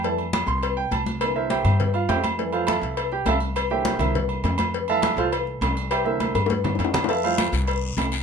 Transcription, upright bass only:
\new Staff \with { instrumentName = "Upright bass" } { \clef bass \time 4/4 \key f \major \tempo 4 = 204 f,4. c,4. c,4~ | c,4. g,4. f,4~ | f,4. c,4. c,4~ | c,4. c,4. f,4~ |
f,4. c,4. c,4~ | c,4. g,4. f,4~ | f,4. c,4. c,4 | }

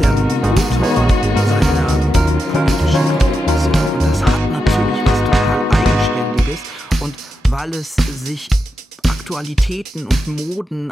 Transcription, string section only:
\new Staff \with { instrumentName = "String section" } { \time 4/4 \key aes \dorian \tempo 4 = 113 << { <aes ces' ges'>1 | <ges des' f'>1 | <aes ces' ges'>1 | r1 |
r1 | } \\ { ees1~ | ees1~ | ees1 | r1 |
r1 | } >> }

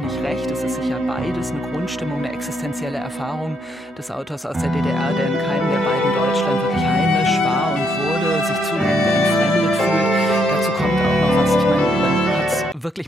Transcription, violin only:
\new Staff \with { instrumentName = "Violin" } { \time 4/4 \key e \minor \tempo 4 = 57 c''4 b'2~ b'8 r8 | r8 b'4. fis''4 e''4 | d''4 c''4 b'4 a'4 | }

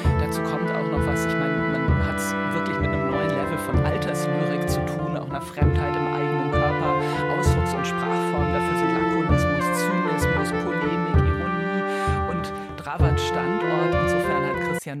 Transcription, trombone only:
\new Staff \with { instrumentName = "Trombone" } { \clef bass \time 6/8 \key d \dorian \tempo 4. = 65 e2. | g,2. | d2~ d8 r8 | d2. |
f2.~ | f2. | g2~ g8 r8 | d8 f8 e8 f8 g8 f8 | }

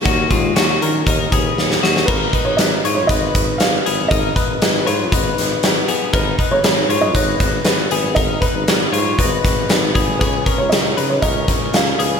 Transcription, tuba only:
\new Staff \with { instrumentName = "Tuba" } { \clef bass \time 4/4 \key gis \dorian \tempo 4 = 118 dis,8 dis,8 dis,8 dis8 dis,8 dis,8 dis,8 dis,8 | gis,,8 r16 gis,,16 gis,,8 gis,8 gis,,8 gis,,8 gis,,8 gis,,8 | gis,,8 r16 gis,,16 gis,,8 gis,8 gis,,8 gis,,8 gis,,8 r8 | gis,,8 r16 gis,,16 gis,,8 gis,8 gis,,8 gis,,8 gis,,8 gis,,8 |
gis,,8 r16 gis,,16 gis,,8 gis,8 gis,,8 gis,,8 gis,,8 gis,,8 | cis,8 r16 cis,16 cis,8 cis8 cis,8 cis,8 cis,8 cis,8 | }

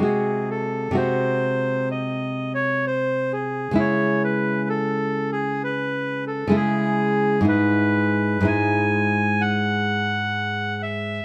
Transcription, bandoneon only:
\new Staff \with { instrumentName = "Bandoneon" } { \time 4/4 \key cis \minor \tempo 4 = 64 gis'8 a'8 bis'4 \tuplet 3/2 { dis''4 cis''8 } bis'8 gis'8 | cis''8 b'8 \tuplet 3/2 { a'4 gis'8 b'4 a'8 } gis'4 | \key e \major b'4 gis''4 fis''4. e''8 | }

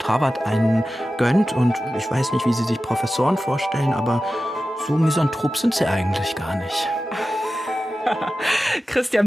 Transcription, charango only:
\new Staff \with { instrumentName = "Charango" } { \time 6/8 \key a \minor \tempo 4. = 84 <e' gis' b' e'' gis''>16 <e' b' gis''>16 <e' b' e'' gis''>16 <e' gis' b' e'' gis''>16 <e' gis' b' e'' gis''>16 <e' b' gis''>16 <e' b' e'' gis''>16 <e' b' gis''>16 <e' gis' b' e'' gis''>16 <e' b' gis''>16 <e' b' e'' gis''>16 <e' gis' b' e'' gis''>16 | <e' a' c'' e'' a''>16 <e' a' a''>16 <e' a' e'' a''>16 <e' a' a''>16 <e' a' c'' e'' a''>16 <e' a' a''>16 <e' a' e'' a''>16 <e' a' c'' e'' a''>16 <e' a' c'' e'' a''>16 <e' a' a''>16 <e' a' e'' a''>16 <e' a' a''>16 | <g' b' d'' g'' b''>16 <b' d'' b''>16 <b' d'' g'' b''>16 <g' b' d'' g'' b''>16 <g' b' d'' g'' b''>16 <b' d'' b''>16 <b' d'' g'' b''>16 <b' d'' b''>16 <g' b' d'' g'' b''>16 <b' d'' b''>16 <b' d'' g'' b''>16 <g' b' d'' g'' b''>16 | <e' a' c'' e'' a''>16 <e' a' a''>16 <e' a' e'' a''>16 <e' a' a''>16 <e' a' c'' e'' a''>16 <e' a' a''>16 <e' a' e'' a''>16 <e' a' c'' e'' a''>16 <e' a' c'' e'' a''>16 <e' a' a''>16 <e' a' e'' a''>16 <e' a' a''>16 |
<e' gis' b' e'' gis''>16 <e' b' gis''>16 <e' b' e'' gis''>16 <e' gis' b' e'' gis''>16 <e' gis' b' e'' gis''>16 <e' b' gis''>16 <e' b' e'' gis''>16 <e' b' gis''>16 <e' gis' b' e'' gis''>16 <e' b' gis''>16 <e' b' e'' gis''>16 <e' gis' b' e'' gis''>16 | <e' a' c'' e'' a''>16 <e' a' a''>16 <e' a' e'' a''>16 <e' a' a''>16 <e' a' c'' e'' a''>16 <e' a' a''>16 <e' a' e'' a''>16 <e' a' c'' e'' a''>16 <e' a' c'' e'' a''>16 <e' a' a''>16 <e' a' e'' a''>16 <e' a' a''>16 | }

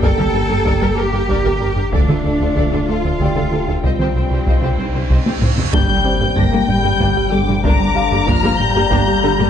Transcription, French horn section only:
\new Staff \with { instrumentName = "French horn section" } { \clef bass \time 6/8 \key g \minor \tempo 4. = 63 << { g'2. | f'2.~ | f'4. ees'4 r8 | g4 bes8 g4 d8 |
d4 f8 g4. | } \\ { bes2. | a2. | g2~ g8 r8 | r2. |
r2. | } >> }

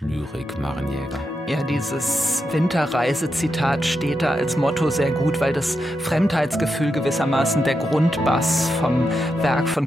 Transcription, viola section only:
\new Staff \with { instrumentName = "Viola section" } { \time 4/4 \key a \major \tempo 4 = 74 <b cis''>1 | <fis b'>2.~ <fis b'>8. r16 | r8 b4 b4 b4 b8 | }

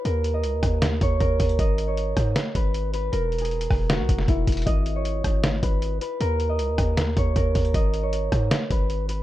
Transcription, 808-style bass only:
\new Staff \with { instrumentName = "808-style bass" } { \clef bass \time 4/4 \key gis \minor \tempo 4 = 156 dis,4 cis,16 dis,16 dis,4 dis,8 dis,8 dis,8 | gis,,4. gis,8 r8 gis,,4. | e,,4. e,,8. b,,16 e,,8 e,,8 e,,8 | gis,,4. gis,,4 gis,,4 r8 |
dis,4 cis,16 dis,16 dis,4 dis,8 dis,8 dis,8 | gis,,4. gis,8 r8 gis,,4. | }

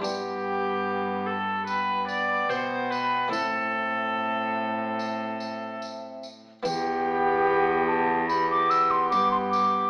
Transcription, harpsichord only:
<<
  \new Staff \with { instrumentName = "Harpsichord" } { \time 4/4 \key e \phrygian \tempo 4 = 73 <g d' g'>1 | <a c' e'>1 | <b e'>1 | }
  \new Staff \with { instrumentName = "Harpsichord" } { \clef bass \time 4/4 \key e \phrygian g,2. b,4 | a,2.~ a,8. r16 | e,2. g,4 | }
>>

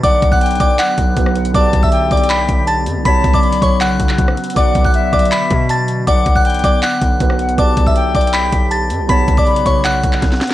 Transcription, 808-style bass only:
\new Staff \with { instrumentName = "808-style bass" } { \clef bass \time 4/4 \key b \minor \tempo 4 = 159 b,,8 b,,4 b,,8 r8 b,,8 b,,4 | b,,8 b,,4 b,,4 b,,4 fis,16 b,,16 | b,,8 b,,4 b,,4 b,,8 b,,8 r8 | b,,8 b,,4 b,,8 r8 b,4. |
b,,8 b,,4 b,,8 r8 b,,8 b,,4 | b,,8 b,,4 b,,4 b,,4 fis,16 b,,16 | b,,8 b,,4 b,,4 b,,8 b,,8 r8 | }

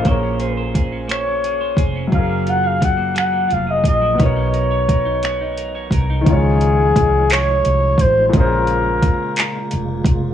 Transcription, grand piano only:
\new Staff \with { instrumentName = "Grand piano" } { \time 6/8 \key des \major \tempo 4. = 58 <bes, bes des' aes' bes'>2. | <ges des' aes' bes'>2. | <ces ces' ees' bes' des''>2. | <ees des' ees' f' des''>2. |
<bes, bes des' aes' c''>2. | }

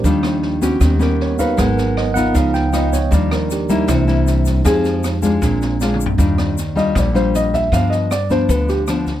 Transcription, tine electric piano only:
<<
  \new Staff \with { instrumentName = "Tine electric piano" } { \time 4/4 \key ees \major \tempo 4 = 156 g'8 r4 ges'8 g'8 bes'8 des''8 f''8 | ges''8 bes'8 ees''8 ges''8 f''8 g''8 ees''8 des''8 | d''8 bes'8 g'8 ees'8 e'2 | r1 |
r8 d''4. r2 | r1 | }
  \new Staff \with { instrumentName = "Tine electric piano" } { \time 4/4 \key ees \major <f g d'>8 r4. <g ces' des'>8 r4. | <ges ces' bes'>2 <f ces' ees'>4. r8 | <f g d'>2 <e bes d'>2 | <aes ees' g'>4. r8 <aes c' d'>8 r4. |
r1 | r1 | }
>>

